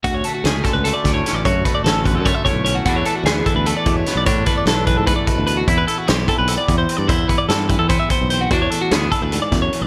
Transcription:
<<
  \new Staff \with { instrumentName = "Clean electric guitar" } { \time 7/8 \key d \lydian \tempo 4 = 149 fis'16 cis''16 a'16 fis'16 gis'8 a'16 b'16 a'16 d''8 cis''8 d''16 | cis''8 b'16 d''16 a'8 b'16 a'16 cis''16 e''16 cis''8 cis''16 fis'16 | fis'16 cis''16 a'16 fis'16 gis'8 a'16 b'16 a'16 d''8 cis''8 d''16 | cis''8 b'16 d''16 a'8 b'16 a'16 b'16 d''16 b'8 b'16 fis'16 |
e'16 b'16 a'16 fis'16 g'8 a'16 b'16 a'16 d''8 c''8 d''16 | c''8 b'16 d''16 a'8 b'16 a'16 c''16 e''16 c''8 c''16 fis'16 | fis'16 cis''16 a'16 fis'16 gis'8 a'16 b'16 a'16 d''8 cis''8 d''16 | }
  \new Staff \with { instrumentName = "Clean electric guitar" } { \time 7/8 \key d \lydian << { fis'8 a8 cis'4 a4 cis'8 | fis'8 a8 cis'4 a4 cis'8 | <e a b d'>8 a8 b4 a4 b8 | d'8 a8 b4 a4 b8 |
e'8 b8 c'4 b4 c'8 | e'8 b8 c'4 b4 c'8 | d'8 a8 b2~ b8 | } \\ { d,4. d4 a,4 | d,4. d4 a,4 | e,4. e4 b,4 | e,4. e4 b,4 |
e,4. e4 e,4 | e,4. e4 e,4 | e,4. e8 gis,8 fis,8 e,8 | } >> }
  \new Staff \with { instrumentName = "Fingered electric bass" } { \clef bass \time 7/8 \key d \lydian d,8 r8 cis,8 r16 cis,8 r16 d,8 r16 a,,16 | fis,8 r8 a,,8. fis,8 r8 b,,8. | e,8 r8 d,8 r16 d,8 r16 e,8 r16 b,,16 | a,8 r8 b,,8. gis,8 r8 d,8. |
e,8 r8 b,,8 r16 b,,8 r16 e,8 r16 g,16 | e,8 r8 g,8. e,8 r8 b,,8. | e,8 r8 d,8 r16 d,8 r16 e,8 r16 b,,16 | }
  \new DrumStaff \with { instrumentName = "Drums" } \drummode { \time 7/8 <hh bd>8 hh8 <hh sn>8 <hh bd sn>8 hh8 <hh bd sn>8 <hh sn>8 | <hh bd>8 <hh bd>8 <hh sn>8 <hh bd>8 <hh bd>8 <hh bd>8 hh8 | <hh bd>8 hh8 <hh sn>8 <hh bd>8 hh8 <hh bd>8 <hh sn>8 | <hh bd>8 <hh bd>8 <hh sn>8 <hh bd>8 <hh bd>8 <hh bd>8 hh8 |
<hh bd>8 hh8 <hh sn>8 <hh bd>8 hh8 <hh bd>8 hh8 | <hh bd>8 <hh bd>8 <hh sn>8 <hh bd>8 <hh bd>8 <hh bd>8 hh8 | <hh bd>8 hh8 <hh sn>8 <hh bd>8 hh8 <hh bd sn>8 hh8 | }
>>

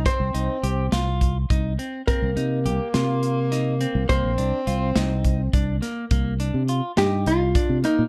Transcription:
<<
  \new Staff \with { instrumentName = "Hollow-body jazz guitar" } { \time 7/8 \key c \minor \tempo 4 = 104 c''2 r4. | bes'2.~ bes'8 | c''2. r8 | r4. g'8 f'4 ees'8 | }
  \new Staff \with { instrumentName = "Clean electric guitar" } { \time 7/8 \key c \minor c'8 ees'8 g'8 f'4 ees'8 c'8 | c'8 ees'8 g'8 f'4 ees'8 c'8 | bes8 d'8 f'8 ees'4 d'8 bes8 | bes8 d'8 f'8 ees'4 d'8 bes8 | }
  \new Staff \with { instrumentName = "Alto saxophone" } { \time 7/8 \key c \minor c'2 r4. | bes2.~ bes8 | c'2. r8 | r2. r8 | }
  \new Staff \with { instrumentName = "Fingered electric bass" } { \clef bass \time 7/8 \key c \minor r16 c,16 c,16 r16 c,8 c,4 c,8 r8 | r16 c,16 c8 c,16 r16 c4.~ c16 c,16 | c,16 bes,,16 c,16 r16 c,8 c,4 c,8 r8 | c,8. c8 r16 g,8 c,8 r16 c16 r16 bes,16 | }
  \new DrumStaff \with { instrumentName = "Drums" } \drummode { \time 7/8 <hh bd>8 hh8 hh8 <hh sn>8 <hh bd>8 <hh bd>8 hh8 | <hh bd>8 hh8 hh8 <hh sn>8 hh8 <hh sn>8 hh8 | <hh bd>8 hh8 hh8 <hh sn>8 <hh bd>8 <hh bd>8 <hh sn>8 | <hh bd>8 hh8 hh8 <hh sn>8 hh8 <hh bd>8 hh8 | }
>>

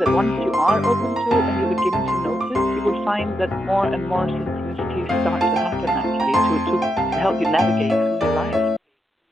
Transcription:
<<
  \new Staff \with { instrumentName = "Upright piano" } { \time 2/4 \key f \major \tempo 4 = 96 d'''8. c'''16 d'''16 c'''8 bes''16 | a''8. c'''16 a''16 c'''8 d'''16 | c'''2~ | c'''4. r8 |
<c'' f''>8 <f'' a''>16 <e'' g''>8 <f'' a''>8 <g'' bes''>16 | <a'' c'''>8. <e'' g''>16 <f'' a''>16 <e'' g''>8 <f'' a''>16 | <e'' g''>8 <cis'' e''>8 <bes' d''>8 <cis'' e''>8 | }
  \new Staff \with { instrumentName = "Upright piano" } { \time 2/4 \key f \major <c, c>8 <bes c' e'>8 <g,, g,>8 <bes c' e'>8 | <f,, f,>8 <a c' f'>8 <c, c>8 <a c' f'>8 | <c, c>8 <a c' f'>8 <f,, f,>8 b,,8 | <c, c>8 <d,, d,>8 <f,, f,>8 <e,, e,>8 |
<f, a>8 <a c' f'>8 c,8 <a c' f'>8 | <f, a>8 <a c' f'>8 c,8 <a c' f'>8 | <a, cis'>8 <a cis' e'>8 e,8 <a cis' e'>8 | }
>>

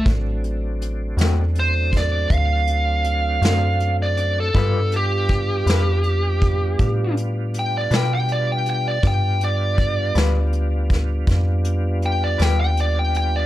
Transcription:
<<
  \new Staff \with { instrumentName = "Lead electric guitar" } { \time 12/8 \key g \major \tempo 4. = 53 r2 c''8 d''8 f''2~ f''16 d''8 a'16~ | a'8 g'2. r8 g''16 d''16 g''16 g''16 d''16 g''16 g''16 d''16 | g''8 d''4 r2 r8 g''16 d''16 g''16 g''16 d''16 g''16 g''16 d''16 | }
  \new Staff \with { instrumentName = "Clean electric guitar" } { \time 12/8 \key g \major r4. <d a c' fis'>8 r2 r8 <d a c' fis'>8 r4 | <g d' f' b'>8 r4 <g d' f' b'>8 r2 r8 <g d' f' b'>8 r4 | r4. <g d' f' b'>8 r2 r8 <g d' f' b'>8 r4 | }
  \new Staff \with { instrumentName = "Tonewheel organ" } { \time 12/8 \key g \major <fis a c' d'>1. | <g b d' f'>1. | <g b d' f'>1. | }
  \new Staff \with { instrumentName = "FM bass" } { \clef bass \time 12/8 \key g \major a,,4. e,4. d,4. fis,4. | g,4. f,4. a,4. b,4. | g,4. d,4. f,4. ees,4. | }
  \new DrumStaff \with { instrumentName = "Drums" } \drummode { \time 12/8 <hh bd>8 hh8 hh8 <hh sn>8 hh8 <hh bd sn>8 <hh bd>8 hh8 hh8 <hh sn>8 hh8 hh8 | <hh bd>8 hh8 <hh bd>8 <hh sn>8 hh8 <hh bd>8 <hh bd>8 hh8 hh8 <hh sn>8 hh8 hh8 | <hh bd>8 hh8 <hh bd>8 <hh sn>8 hh8 <hh bd sn>8 <hh bd sn>8 hh8 hh8 <hh sn>8 hh8 hh8 | }
>>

